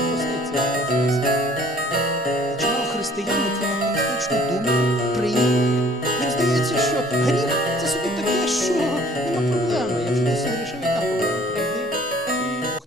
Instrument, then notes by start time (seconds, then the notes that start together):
harpsichord
Already playing: E3 B3 E4 G#4
0.20 D#3
0.54 C#3 E4 G#4 B4
0.74 D#5
0.88 B2 E5
1.09 F#5
1.23 C#3 E5 G#5
1.27 C#5
1.57 D#3 F#5
1.78 D#5
1.91 E3 A#4 C#5 E5
2.25 C#3
2.59 D#3 A#3 D#4 G4
3.27 G3 D#4 G4 A#4
3.61 G3 D#5
3.81 E5
3.94 D#3 C#5 D#5 G5
4.30 C#3 E5
4.64 B2 G4 A#4 D#5
4.99 A#2
5.33 B2 B3 D#4 G#4
6.03 D#3 D#4 G#4 B4
6.21 C#3
6.38 B2 D#5
6.56 D#3
6.74 C#3 A4 C#5 E5
7.11 B2 D#5
7.28 C#3
7.48 D#3 G4 A#4 C#5
7.66 E3
7.85 D#3 A#4
8.04 G3
8.23 G#3 D#4 G#4
8.27 B3
8.61 F#3
8.79 E3
8.97 D#3
9.15 C#3
9.34 B2
9.52 A#2
9.70 G#2
9.89 A#2
10.07 B2
10.26 C#3
10.44 D#3 F#5
10.83 E3 E5
11.01 F#3
11.19 G#2 D#5
11.56 G#3 C#5
11.92 D#4 B4
12.11 C#5
12.27 B3 D#5
12.62 D#3 B4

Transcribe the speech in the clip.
простить, це його професія. І чимало християн цю атеїстичну думку прийняли. Їм здається, що гріх це собі таке, що нема проблеми. Якщо ти согрішив, яка проблема? Прийди, і Бог